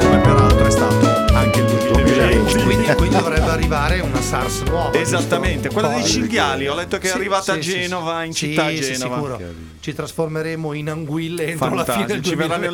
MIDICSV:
0, 0, Header, 1, 8, 480
1, 0, Start_track
1, 0, Key_signature, 3, "major"
1, 0, Tempo, 520833
1, 464, Time_signature, 4, 2, 24, 8
1, 9328, End_track
2, 0, Start_track
2, 0, Title_t, "Alto saxophone"
2, 0, Program_c, 0, 65
2, 5, Note_on_c, 0, 66, 95
2, 249, Note_on_c, 0, 68, 96
2, 263, Note_off_c, 0, 66, 0
2, 482, Note_on_c, 0, 73, 106
2, 496, Note_off_c, 0, 68, 0
2, 718, Note_on_c, 0, 71, 99
2, 732, Note_off_c, 0, 73, 0
2, 951, Note_off_c, 0, 71, 0
2, 964, Note_on_c, 0, 76, 108
2, 1200, Note_on_c, 0, 74, 103
2, 1214, Note_off_c, 0, 76, 0
2, 1440, Note_on_c, 0, 73, 114
2, 1454, Note_off_c, 0, 74, 0
2, 2162, Note_on_c, 0, 71, 102
2, 2176, Note_off_c, 0, 73, 0
2, 3112, Note_off_c, 0, 71, 0
2, 3832, Note_on_c, 0, 66, 89
2, 4051, Note_off_c, 0, 66, 0
2, 4073, Note_on_c, 0, 67, 105
2, 4307, Note_on_c, 0, 71, 120
2, 4320, Note_off_c, 0, 67, 0
2, 4740, Note_off_c, 0, 71, 0
2, 4740, Note_on_c, 0, 71, 64
2, 4773, Note_on_c, 0, 69, 96
2, 4786, Note_off_c, 0, 71, 0
2, 7659, Note_off_c, 0, 69, 0
2, 9328, End_track
3, 0, Start_track
3, 0, Title_t, "Tine electric piano"
3, 0, Program_c, 1, 4
3, 0, Note_on_c, 1, 56, 73
3, 0, Note_on_c, 1, 62, 67
3, 0, Note_on_c, 1, 64, 65
3, 0, Note_on_c, 1, 66, 70
3, 0, Note_on_c, 1, 76, 68
3, 44, Note_on_c, 1, 73, 82
3, 133, Control_c, 1, 64, 127
3, 205, Note_off_c, 1, 76, 0
3, 223, Note_on_c, 1, 83, 73
3, 447, Note_off_c, 1, 83, 0
3, 454, Note_off_c, 1, 64, 0
3, 457, Note_on_c, 1, 57, 65
3, 459, Note_off_c, 1, 56, 0
3, 461, Note_off_c, 1, 62, 0
3, 463, Note_off_c, 1, 66, 0
3, 466, Note_on_c, 1, 64, 61
3, 470, Note_on_c, 1, 68, 55
3, 475, Control_c, 1, 64, 0
3, 482, Note_on_c, 1, 72, 61
3, 494, Note_off_c, 1, 73, 0
3, 535, Note_off_c, 1, 72, 0
3, 535, Note_on_c, 1, 73, 76
3, 622, Control_c, 1, 64, 127
3, 2105, Note_off_c, 1, 57, 0
3, 2110, Note_off_c, 1, 64, 0
3, 2112, Note_off_c, 1, 68, 0
3, 2130, Note_on_c, 1, 55, 73
3, 2136, Note_on_c, 1, 62, 63
3, 2144, Note_on_c, 1, 66, 61
3, 2145, Note_off_c, 1, 73, 0
3, 2149, Note_on_c, 1, 71, 80
3, 2153, Control_c, 1, 64, 0
3, 2315, Control_c, 1, 64, 127
3, 4019, Note_off_c, 1, 55, 0
3, 4022, Note_off_c, 1, 62, 0
3, 4026, Note_off_c, 1, 66, 0
3, 4029, Note_off_c, 1, 71, 0
3, 4298, Note_on_c, 1, 57, 68
3, 4306, Note_on_c, 1, 64, 63
3, 4312, Control_c, 1, 64, 0
3, 4312, Note_on_c, 1, 66, 59
3, 4319, Note_on_c, 1, 73, 76
3, 4502, Control_c, 1, 64, 127
3, 5712, Note_off_c, 1, 57, 0
3, 5715, Note_off_c, 1, 64, 0
3, 5718, Note_off_c, 1, 66, 0
3, 5722, Note_off_c, 1, 73, 0
3, 5739, Note_on_c, 1, 57, 56
3, 5740, Note_on_c, 1, 64, 48
3, 5744, Note_on_c, 1, 66, 46
3, 5751, Note_on_c, 1, 67, 47
3, 5805, Note_on_c, 1, 80, 60
3, 5809, Note_off_c, 1, 67, 0
3, 6199, Note_off_c, 1, 57, 0
3, 6210, Note_on_c, 1, 57, 72
3, 6217, Note_off_c, 1, 64, 0
3, 6218, Note_on_c, 1, 62, 73
3, 6223, Note_off_c, 1, 66, 0
3, 6228, Note_on_c, 1, 64, 70
3, 6234, Control_c, 1, 64, 0
3, 6234, Note_on_c, 1, 73, 86
3, 6254, Note_off_c, 1, 80, 0
3, 6405, Control_c, 1, 64, 127
3, 6939, Note_on_c, 1, 76, 71
3, 7164, Note_off_c, 1, 76, 0
3, 7189, Note_on_c, 1, 78, 71
3, 7410, Note_off_c, 1, 78, 0
3, 7430, Note_on_c, 1, 81, 66
3, 7628, Note_off_c, 1, 57, 0
3, 7633, Note_off_c, 1, 62, 0
3, 7638, Note_off_c, 1, 64, 0
3, 7641, Note_off_c, 1, 73, 0
3, 7650, Note_off_c, 1, 81, 0
3, 7663, Note_on_c, 1, 56, 68
3, 7670, Note_on_c, 1, 62, 64
3, 7670, Note_on_c, 1, 80, 66
3, 7671, Note_on_c, 1, 66, 62
3, 7674, Control_c, 1, 64, 0
3, 7674, Note_on_c, 1, 72, 62
3, 7731, Note_off_c, 1, 72, 0
3, 7731, Note_on_c, 1, 73, 71
3, 7842, Control_c, 1, 64, 127
3, 7890, Note_off_c, 1, 80, 0
3, 7909, Note_on_c, 1, 83, 67
3, 8130, Note_off_c, 1, 83, 0
3, 8144, Note_off_c, 1, 56, 0
3, 8147, Note_off_c, 1, 62, 0
3, 8148, Note_off_c, 1, 66, 0
3, 8156, Control_c, 1, 64, 0
3, 8178, Note_off_c, 1, 73, 0
3, 9328, End_track
4, 0, Start_track
4, 0, Title_t, "String machine"
4, 0, Program_c, 2, 50
4, 0, Note_on_c, 2, 62, 73
4, 0, Note_on_c, 2, 85, 97
4, 428, Note_off_c, 2, 85, 0
4, 452, Note_off_c, 2, 62, 0
4, 469, Note_on_c, 2, 68, 81
4, 473, Note_on_c, 2, 57, 75
4, 474, Note_on_c, 2, 61, 90
4, 2128, Note_off_c, 2, 68, 0
4, 2130, Note_off_c, 2, 57, 0
4, 2131, Note_off_c, 2, 61, 0
4, 2139, Note_on_c, 2, 66, 95
4, 2142, Note_on_c, 2, 59, 78
4, 2144, Note_on_c, 2, 55, 83
4, 4279, Note_off_c, 2, 66, 0
4, 4280, Note_off_c, 2, 59, 0
4, 4281, Note_off_c, 2, 55, 0
4, 4299, Note_on_c, 2, 64, 93
4, 4301, Note_on_c, 2, 54, 87
4, 4303, Note_on_c, 2, 57, 77
4, 6202, Note_off_c, 2, 64, 0
4, 6203, Note_off_c, 2, 54, 0
4, 6206, Note_on_c, 2, 59, 81
4, 6211, Note_on_c, 2, 62, 92
4, 7631, Note_off_c, 2, 57, 0
4, 7641, Note_off_c, 2, 59, 0
4, 8119, Note_off_c, 2, 62, 0
4, 9328, End_track
5, 0, Start_track
5, 0, Title_t, "Clean electric guitar"
5, 0, Program_c, 3, 27
5, 232, Note_on_c, 3, 59, 83
5, 335, Note_off_c, 3, 59, 0
5, 469, Note_on_c, 3, 59, 89
5, 573, Note_off_c, 3, 59, 0
5, 707, Note_on_c, 3, 59, 78
5, 812, Note_off_c, 3, 59, 0
5, 1073, Note_on_c, 3, 57, 69
5, 1164, Note_off_c, 3, 57, 0
5, 1306, Note_on_c, 3, 57, 74
5, 1399, Note_off_c, 3, 57, 0
5, 1418, Note_on_c, 3, 59, 82
5, 1526, Note_off_c, 3, 59, 0
5, 1789, Note_on_c, 3, 61, 72
5, 1881, Note_off_c, 3, 61, 0
5, 2138, Note_on_c, 3, 62, 83
5, 2246, Note_off_c, 3, 62, 0
5, 2272, Note_on_c, 3, 59, 78
5, 2362, Note_off_c, 3, 59, 0
5, 2382, Note_on_c, 3, 59, 91
5, 2488, Note_off_c, 3, 59, 0
5, 2624, Note_on_c, 3, 59, 72
5, 2730, Note_off_c, 3, 59, 0
5, 2997, Note_on_c, 3, 57, 68
5, 3085, Note_off_c, 3, 57, 0
5, 3237, Note_on_c, 3, 57, 83
5, 3325, Note_off_c, 3, 57, 0
5, 3346, Note_on_c, 3, 59, 78
5, 3451, Note_off_c, 3, 59, 0
5, 3714, Note_on_c, 3, 61, 85
5, 3804, Note_off_c, 3, 61, 0
5, 4070, Note_on_c, 3, 59, 85
5, 4173, Note_off_c, 3, 59, 0
5, 4307, Note_on_c, 3, 59, 86
5, 4411, Note_off_c, 3, 59, 0
5, 4548, Note_on_c, 3, 59, 71
5, 4652, Note_off_c, 3, 59, 0
5, 4907, Note_on_c, 3, 57, 73
5, 4999, Note_off_c, 3, 57, 0
5, 5140, Note_on_c, 3, 57, 75
5, 5235, Note_off_c, 3, 57, 0
5, 5244, Note_on_c, 3, 59, 80
5, 5358, Note_off_c, 3, 59, 0
5, 5617, Note_on_c, 3, 61, 75
5, 5713, Note_off_c, 3, 61, 0
5, 5977, Note_on_c, 3, 64, 79
5, 6086, Note_off_c, 3, 64, 0
5, 6104, Note_on_c, 3, 59, 72
5, 6198, Note_off_c, 3, 59, 0
5, 6214, Note_on_c, 3, 59, 91
5, 6324, Note_off_c, 3, 59, 0
5, 6458, Note_on_c, 3, 59, 65
5, 6566, Note_off_c, 3, 59, 0
5, 6828, Note_on_c, 3, 57, 66
5, 6921, Note_off_c, 3, 57, 0
5, 7061, Note_on_c, 3, 57, 70
5, 7157, Note_off_c, 3, 57, 0
5, 7169, Note_on_c, 3, 59, 79
5, 7281, Note_off_c, 3, 59, 0
5, 7553, Note_on_c, 3, 61, 69
5, 7644, Note_off_c, 3, 61, 0
5, 7907, Note_on_c, 3, 59, 79
5, 8012, Note_off_c, 3, 59, 0
5, 9328, End_track
6, 0, Start_track
6, 0, Title_t, "Fingered electric bass"
6, 0, Program_c, 4, 33
6, 110, Note_on_c, 4, 28, 88
6, 200, Note_off_c, 4, 28, 0
6, 217, Note_on_c, 4, 31, 91
6, 348, Note_off_c, 4, 31, 0
6, 348, Note_on_c, 4, 32, 94
6, 438, Note_off_c, 4, 32, 0
6, 465, Note_on_c, 4, 33, 105
6, 656, Note_off_c, 4, 33, 0
6, 829, Note_on_c, 4, 45, 82
6, 1022, Note_off_c, 4, 45, 0
6, 1184, Note_on_c, 4, 44, 82
6, 1375, Note_off_c, 4, 44, 0
6, 1424, Note_on_c, 4, 45, 103
6, 1615, Note_off_c, 4, 45, 0
6, 1792, Note_on_c, 4, 40, 94
6, 1881, Note_off_c, 4, 40, 0
6, 2032, Note_on_c, 4, 37, 91
6, 2121, Note_off_c, 4, 37, 0
6, 2140, Note_on_c, 4, 33, 96
6, 2268, Note_on_c, 4, 32, 95
6, 2281, Note_off_c, 4, 33, 0
6, 2357, Note_off_c, 4, 32, 0
6, 2379, Note_on_c, 4, 33, 99
6, 2572, Note_off_c, 4, 33, 0
6, 2752, Note_on_c, 4, 45, 86
6, 2944, Note_off_c, 4, 45, 0
6, 3107, Note_on_c, 4, 33, 97
6, 3297, Note_off_c, 4, 33, 0
6, 3470, Note_on_c, 4, 35, 97
6, 3559, Note_off_c, 4, 35, 0
6, 3716, Note_on_c, 4, 33, 88
6, 3803, Note_off_c, 4, 33, 0
6, 3828, Note_on_c, 4, 31, 95
6, 4058, Note_off_c, 4, 31, 0
6, 4058, Note_on_c, 4, 32, 90
6, 4251, Note_off_c, 4, 32, 0
6, 4305, Note_on_c, 4, 33, 103
6, 4495, Note_off_c, 4, 33, 0
6, 4671, Note_on_c, 4, 45, 95
6, 4863, Note_off_c, 4, 45, 0
6, 5027, Note_on_c, 4, 44, 95
6, 5217, Note_off_c, 4, 44, 0
6, 5262, Note_on_c, 4, 45, 97
6, 5454, Note_off_c, 4, 45, 0
6, 5632, Note_on_c, 4, 40, 91
6, 5720, Note_off_c, 4, 40, 0
6, 5876, Note_on_c, 4, 37, 84
6, 5963, Note_off_c, 4, 37, 0
6, 5983, Note_on_c, 4, 31, 95
6, 6086, Note_off_c, 4, 31, 0
6, 6110, Note_on_c, 4, 32, 89
6, 6199, Note_off_c, 4, 32, 0
6, 6221, Note_on_c, 4, 33, 111
6, 6413, Note_off_c, 4, 33, 0
6, 6589, Note_on_c, 4, 45, 89
6, 6782, Note_off_c, 4, 45, 0
6, 6948, Note_on_c, 4, 33, 77
6, 7138, Note_off_c, 4, 33, 0
6, 7316, Note_on_c, 4, 45, 87
6, 7403, Note_off_c, 4, 45, 0
6, 7552, Note_on_c, 4, 45, 88
6, 7640, Note_off_c, 4, 45, 0
6, 7659, Note_on_c, 4, 40, 96
6, 7765, Note_off_c, 4, 40, 0
6, 7791, Note_on_c, 4, 37, 91
6, 7880, Note_off_c, 4, 37, 0
6, 8038, Note_on_c, 4, 27, 89
6, 8124, Note_off_c, 4, 27, 0
6, 9328, End_track
7, 0, Start_track
7, 0, Title_t, "Muted clean electric guitar strokes"
7, 834, Note_on_c, 9, 29, 43
7, 927, Note_off_c, 9, 29, 0
7, 1185, Note_on_c, 9, 29, 47
7, 1277, Note_off_c, 9, 29, 0
7, 1662, Note_on_c, 9, 29, 46
7, 1755, Note_off_c, 9, 29, 0
7, 1899, Note_on_c, 9, 29, 44
7, 1991, Note_off_c, 9, 29, 0
7, 2753, Note_on_c, 9, 29, 44
7, 2845, Note_off_c, 9, 29, 0
7, 3109, Note_on_c, 9, 29, 43
7, 3201, Note_off_c, 9, 29, 0
7, 3590, Note_on_c, 9, 29, 44
7, 3682, Note_off_c, 9, 29, 0
7, 4673, Note_on_c, 9, 29, 42
7, 4766, Note_off_c, 9, 29, 0
7, 5016, Note_on_c, 9, 29, 47
7, 5109, Note_off_c, 9, 29, 0
7, 5486, Note_on_c, 9, 29, 41
7, 5578, Note_off_c, 9, 29, 0
7, 5738, Note_on_c, 9, 29, 39
7, 5830, Note_off_c, 9, 29, 0
7, 6590, Note_on_c, 9, 29, 43
7, 6682, Note_off_c, 9, 29, 0
7, 6931, Note_on_c, 9, 29, 45
7, 7023, Note_off_c, 9, 29, 0
7, 7420, Note_on_c, 9, 29, 40
7, 7512, Note_off_c, 9, 29, 0
7, 9328, End_track
8, 0, Start_track
8, 0, Title_t, "Drums"
8, 117, Note_on_c, 9, 48, 64
8, 209, Note_off_c, 9, 48, 0
8, 228, Note_on_c, 9, 45, 90
8, 320, Note_off_c, 9, 45, 0
8, 351, Note_on_c, 9, 63, 66
8, 355, Note_on_c, 9, 43, 88
8, 444, Note_off_c, 9, 63, 0
8, 447, Note_off_c, 9, 43, 0
8, 460, Note_on_c, 9, 42, 93
8, 465, Note_on_c, 9, 36, 118
8, 466, Note_on_c, 9, 62, 51
8, 553, Note_off_c, 9, 42, 0
8, 557, Note_off_c, 9, 36, 0
8, 558, Note_off_c, 9, 62, 0
8, 594, Note_on_c, 9, 42, 47
8, 687, Note_off_c, 9, 42, 0
8, 706, Note_on_c, 9, 42, 71
8, 707, Note_on_c, 9, 38, 32
8, 711, Note_on_c, 9, 62, 55
8, 798, Note_off_c, 9, 42, 0
8, 799, Note_off_c, 9, 38, 0
8, 803, Note_off_c, 9, 62, 0
8, 835, Note_on_c, 9, 42, 57
8, 836, Note_on_c, 9, 38, 34
8, 927, Note_off_c, 9, 42, 0
8, 928, Note_off_c, 9, 38, 0
8, 946, Note_on_c, 9, 63, 71
8, 948, Note_on_c, 9, 38, 112
8, 1038, Note_off_c, 9, 63, 0
8, 1040, Note_off_c, 9, 38, 0
8, 1068, Note_on_c, 9, 42, 53
8, 1161, Note_off_c, 9, 42, 0
8, 1174, Note_on_c, 9, 64, 75
8, 1178, Note_on_c, 9, 46, 79
8, 1186, Note_on_c, 9, 36, 109
8, 1266, Note_off_c, 9, 64, 0
8, 1270, Note_off_c, 9, 46, 0
8, 1278, Note_off_c, 9, 36, 0
8, 1308, Note_on_c, 9, 42, 57
8, 1400, Note_off_c, 9, 42, 0
8, 1420, Note_on_c, 9, 42, 102
8, 1512, Note_off_c, 9, 42, 0
8, 1550, Note_on_c, 9, 42, 53
8, 1556, Note_on_c, 9, 38, 34
8, 1642, Note_off_c, 9, 42, 0
8, 1648, Note_off_c, 9, 38, 0
8, 1667, Note_on_c, 9, 42, 71
8, 1759, Note_off_c, 9, 42, 0
8, 1793, Note_on_c, 9, 36, 100
8, 1796, Note_on_c, 9, 42, 49
8, 1885, Note_off_c, 9, 36, 0
8, 1888, Note_off_c, 9, 42, 0
8, 1896, Note_on_c, 9, 63, 62
8, 1905, Note_on_c, 9, 38, 127
8, 1988, Note_off_c, 9, 63, 0
8, 1998, Note_off_c, 9, 38, 0
8, 2032, Note_on_c, 9, 42, 49
8, 2124, Note_off_c, 9, 42, 0
8, 2140, Note_on_c, 9, 46, 75
8, 2143, Note_on_c, 9, 36, 103
8, 2151, Note_on_c, 9, 63, 57
8, 2232, Note_off_c, 9, 46, 0
8, 2235, Note_off_c, 9, 36, 0
8, 2244, Note_off_c, 9, 63, 0
8, 2269, Note_on_c, 9, 63, 64
8, 2273, Note_on_c, 9, 42, 52
8, 2361, Note_off_c, 9, 63, 0
8, 2365, Note_off_c, 9, 42, 0
8, 2383, Note_on_c, 9, 42, 94
8, 2388, Note_on_c, 9, 62, 47
8, 2476, Note_off_c, 9, 42, 0
8, 2480, Note_off_c, 9, 62, 0
8, 2517, Note_on_c, 9, 42, 48
8, 2610, Note_off_c, 9, 42, 0
8, 2629, Note_on_c, 9, 42, 68
8, 2630, Note_on_c, 9, 38, 32
8, 2634, Note_on_c, 9, 62, 56
8, 2721, Note_off_c, 9, 42, 0
8, 2723, Note_off_c, 9, 38, 0
8, 2726, Note_off_c, 9, 62, 0
8, 2753, Note_on_c, 9, 36, 90
8, 2757, Note_on_c, 9, 38, 37
8, 2757, Note_on_c, 9, 42, 60
8, 2846, Note_off_c, 9, 36, 0
8, 2849, Note_off_c, 9, 42, 0
8, 2850, Note_off_c, 9, 38, 0
8, 2868, Note_on_c, 9, 38, 111
8, 2869, Note_on_c, 9, 63, 65
8, 2960, Note_off_c, 9, 38, 0
8, 2961, Note_off_c, 9, 63, 0
8, 2991, Note_on_c, 9, 42, 52
8, 3084, Note_off_c, 9, 42, 0
8, 3101, Note_on_c, 9, 46, 84
8, 3103, Note_on_c, 9, 64, 75
8, 3107, Note_on_c, 9, 36, 98
8, 3193, Note_off_c, 9, 46, 0
8, 3195, Note_off_c, 9, 64, 0
8, 3199, Note_off_c, 9, 36, 0
8, 3234, Note_on_c, 9, 42, 57
8, 3326, Note_off_c, 9, 42, 0
8, 3343, Note_on_c, 9, 36, 88
8, 3345, Note_on_c, 9, 42, 94
8, 3435, Note_off_c, 9, 36, 0
8, 3437, Note_off_c, 9, 42, 0
8, 3470, Note_on_c, 9, 42, 58
8, 3562, Note_off_c, 9, 42, 0
8, 3583, Note_on_c, 9, 64, 77
8, 3584, Note_on_c, 9, 42, 75
8, 3586, Note_on_c, 9, 36, 90
8, 3676, Note_off_c, 9, 42, 0
8, 3676, Note_off_c, 9, 64, 0
8, 3678, Note_off_c, 9, 36, 0
8, 3717, Note_on_c, 9, 42, 53
8, 3809, Note_off_c, 9, 42, 0
8, 3824, Note_on_c, 9, 38, 122
8, 3824, Note_on_c, 9, 63, 67
8, 3916, Note_off_c, 9, 38, 0
8, 3916, Note_off_c, 9, 63, 0
8, 3952, Note_on_c, 9, 42, 44
8, 4044, Note_off_c, 9, 42, 0
8, 4061, Note_on_c, 9, 46, 76
8, 4069, Note_on_c, 9, 63, 54
8, 4153, Note_off_c, 9, 46, 0
8, 4161, Note_off_c, 9, 63, 0
8, 4192, Note_on_c, 9, 42, 48
8, 4192, Note_on_c, 9, 63, 67
8, 4284, Note_off_c, 9, 42, 0
8, 4284, Note_off_c, 9, 63, 0
8, 4299, Note_on_c, 9, 42, 88
8, 4305, Note_on_c, 9, 36, 112
8, 4392, Note_off_c, 9, 42, 0
8, 4397, Note_off_c, 9, 36, 0
8, 4435, Note_on_c, 9, 42, 48
8, 4528, Note_off_c, 9, 42, 0
8, 4548, Note_on_c, 9, 42, 76
8, 4550, Note_on_c, 9, 38, 33
8, 4556, Note_on_c, 9, 62, 54
8, 4640, Note_off_c, 9, 42, 0
8, 4642, Note_off_c, 9, 38, 0
8, 4648, Note_off_c, 9, 62, 0
8, 4675, Note_on_c, 9, 38, 34
8, 4675, Note_on_c, 9, 42, 56
8, 4767, Note_off_c, 9, 42, 0
8, 4768, Note_off_c, 9, 38, 0
8, 4789, Note_on_c, 9, 38, 105
8, 4790, Note_on_c, 9, 63, 71
8, 4881, Note_off_c, 9, 38, 0
8, 4882, Note_off_c, 9, 63, 0
8, 4912, Note_on_c, 9, 42, 50
8, 5005, Note_off_c, 9, 42, 0
8, 5020, Note_on_c, 9, 46, 79
8, 5023, Note_on_c, 9, 64, 79
8, 5027, Note_on_c, 9, 36, 102
8, 5112, Note_off_c, 9, 46, 0
8, 5115, Note_off_c, 9, 64, 0
8, 5119, Note_off_c, 9, 36, 0
8, 5150, Note_on_c, 9, 42, 52
8, 5242, Note_off_c, 9, 42, 0
8, 5261, Note_on_c, 9, 42, 100
8, 5353, Note_off_c, 9, 42, 0
8, 5391, Note_on_c, 9, 42, 55
8, 5396, Note_on_c, 9, 38, 34
8, 5483, Note_off_c, 9, 42, 0
8, 5488, Note_off_c, 9, 38, 0
8, 5504, Note_on_c, 9, 42, 70
8, 5597, Note_off_c, 9, 42, 0
8, 5632, Note_on_c, 9, 36, 102
8, 5635, Note_on_c, 9, 42, 51
8, 5725, Note_off_c, 9, 36, 0
8, 5727, Note_off_c, 9, 42, 0
8, 5740, Note_on_c, 9, 63, 69
8, 5745, Note_on_c, 9, 38, 119
8, 5832, Note_off_c, 9, 63, 0
8, 5837, Note_off_c, 9, 38, 0
8, 5871, Note_on_c, 9, 42, 47
8, 5963, Note_off_c, 9, 42, 0
8, 5981, Note_on_c, 9, 46, 74
8, 5988, Note_on_c, 9, 63, 53
8, 6073, Note_off_c, 9, 46, 0
8, 6080, Note_off_c, 9, 63, 0
8, 6109, Note_on_c, 9, 42, 45
8, 6109, Note_on_c, 9, 63, 61
8, 6201, Note_off_c, 9, 42, 0
8, 6201, Note_off_c, 9, 63, 0
8, 6220, Note_on_c, 9, 42, 88
8, 6220, Note_on_c, 9, 62, 43
8, 6312, Note_off_c, 9, 62, 0
8, 6313, Note_off_c, 9, 42, 0
8, 6356, Note_on_c, 9, 42, 43
8, 6448, Note_off_c, 9, 42, 0
8, 6466, Note_on_c, 9, 62, 50
8, 6467, Note_on_c, 9, 42, 72
8, 6469, Note_on_c, 9, 38, 31
8, 6558, Note_off_c, 9, 62, 0
8, 6559, Note_off_c, 9, 42, 0
8, 6561, Note_off_c, 9, 38, 0
8, 6592, Note_on_c, 9, 36, 90
8, 6595, Note_on_c, 9, 42, 55
8, 6684, Note_off_c, 9, 36, 0
8, 6687, Note_off_c, 9, 42, 0
8, 6702, Note_on_c, 9, 63, 67
8, 6706, Note_on_c, 9, 38, 103
8, 6794, Note_off_c, 9, 63, 0
8, 6798, Note_off_c, 9, 38, 0
8, 6831, Note_on_c, 9, 42, 50
8, 6923, Note_off_c, 9, 42, 0
8, 6938, Note_on_c, 9, 64, 71
8, 6939, Note_on_c, 9, 46, 77
8, 6945, Note_on_c, 9, 36, 98
8, 7031, Note_off_c, 9, 46, 0
8, 7031, Note_off_c, 9, 64, 0
8, 7038, Note_off_c, 9, 36, 0
8, 7067, Note_on_c, 9, 42, 57
8, 7160, Note_off_c, 9, 42, 0
8, 7181, Note_on_c, 9, 36, 79
8, 7181, Note_on_c, 9, 42, 106
8, 7185, Note_on_c, 9, 62, 30
8, 7274, Note_off_c, 9, 36, 0
8, 7274, Note_off_c, 9, 42, 0
8, 7277, Note_off_c, 9, 62, 0
8, 7309, Note_on_c, 9, 42, 58
8, 7314, Note_on_c, 9, 38, 32
8, 7401, Note_off_c, 9, 42, 0
8, 7406, Note_off_c, 9, 38, 0
8, 7424, Note_on_c, 9, 42, 74
8, 7425, Note_on_c, 9, 36, 87
8, 7425, Note_on_c, 9, 64, 76
8, 7516, Note_off_c, 9, 42, 0
8, 7517, Note_off_c, 9, 36, 0
8, 7518, Note_off_c, 9, 64, 0
8, 7555, Note_on_c, 9, 42, 54
8, 7647, Note_off_c, 9, 42, 0
8, 7657, Note_on_c, 9, 63, 65
8, 7667, Note_on_c, 9, 38, 61
8, 7749, Note_off_c, 9, 63, 0
8, 7759, Note_off_c, 9, 38, 0
8, 7905, Note_on_c, 9, 63, 52
8, 7907, Note_on_c, 9, 38, 94
8, 7997, Note_off_c, 9, 63, 0
8, 7999, Note_off_c, 9, 38, 0
8, 8029, Note_on_c, 9, 63, 63
8, 8037, Note_on_c, 9, 38, 80
8, 8121, Note_off_c, 9, 63, 0
8, 8129, Note_off_c, 9, 38, 0
8, 9328, End_track
0, 0, End_of_file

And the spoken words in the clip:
come peraltro è stato anche il 2020. 2020. Quindi, quindi dovrebbe arrivare una SARS nuova. Esattamente, giusto? quella dei Poi- cinghiali. Ho letto che è Sì, arrivata sì, a Genova, sì. in Sì, città a sì, Genova. sicuro. Ci trasformeremo in anguille entro la fine del Fantastico, ci verranno 2020.